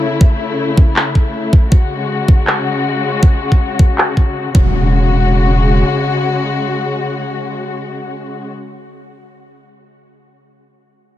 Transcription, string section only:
Already playing: C#3 A3 E4
1.72 C#3 G#3 F#4
4.55 C#3 G#3 F#4

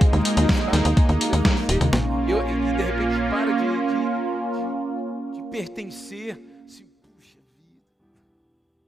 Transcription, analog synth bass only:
0.13 D#2
0.37 D#2
0.73 D#2
0.85 D#2
1.09 D#2
1.33 D#2
1.69 D#1
1.81 D#2
1.93 A#1

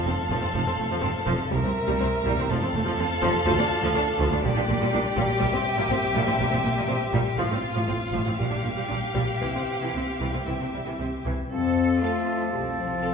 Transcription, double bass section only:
0.06 F1
0.31 F1
0.55 F1
0.79 F1
1.03 F1
1.27 F1
1.52 C2
2.01 C2
2.25 C2
2.50 F1
2.75 F1
2.99 F1
3.23 F1
3.47 D2
3.95 D2
4.20 D2
4.45 A#1
4.68 A#1
4.93 A#1
5.17 A#1
5.42 A#1
5.90 A#1
6.15 A#1
6.39 A#1
6.64 A#1
6.89 A#1
7.13 A#1
7.38 A1
7.89 A1
8.14 A1
8.39 A#1
8.64 A#1
8.90 A#1
9.16 A#1
9.42 C2
9.95 C2
10.21 C2
10.47 C2
10.74 C2
10.99 C2
11.26 C2
11.52 F2
12.53 C2

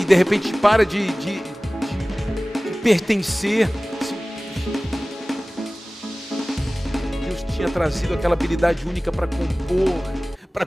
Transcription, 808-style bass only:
Already playing: E1
0.17 E1
0.35 B1
0.72 F#1
1.37 E1
2.00 A1
2.83 E1
3.28 F#1
3.47 E1
3.65 F#1
4.29 E1
4.93 A1
5.75 E1
6.58 F#1
7.22 E1
7.86 A1
8.68 E1
8.95 E1
9.14 B1
9.50 F#1
10.15 E1

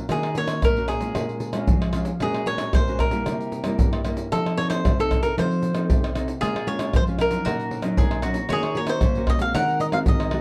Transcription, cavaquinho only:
0.12 G#4
0.38 C#5
0.64 A#4
0.88 G#4
2.22 G#4
2.47 C#5
2.75 C5
3.00 A#4
4.32 A4
4.58 C#5
4.70 C5
5.00 A4
5.23 A#4
5.39 C5
6.41 G#4
6.68 C#5
6.96 C5
7.21 A#4
8.53 G#4
8.77 C#5
8.89 C5
9.30 D#5
9.42 F5
9.55 F#5
9.81 D#5
9.93 F5
10.08 D#5

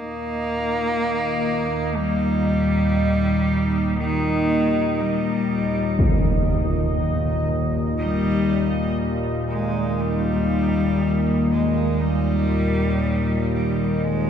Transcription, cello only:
Already playing: A#3
1.97 G3
4.00 D#3
5.00 G3
7.98 G3
9.49 G#3
10.01 G3
11.53 G#3
12.02 G3
13.54 G3
14.05 G#3

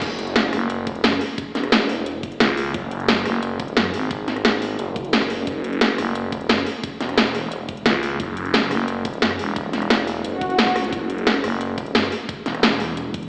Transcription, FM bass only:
0.53 F#1
2.40 C#2
3.26 F#1
3.94 G#1
5.98 F#1
7.86 C#2
8.71 F#1
9.39 E1
9.73 E1
11.44 F#1

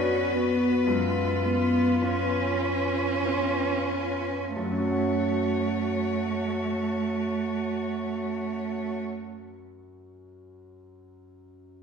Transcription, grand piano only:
Already playing: B3 F#4 D5
0.88 F#2
2.01 B3 F4 C#5
3.25 B3 F4 C#5
4.56 F#2
4.63 F#3
4.70 C#4
4.78 F#4
4.84 C#5
4.91 F#5

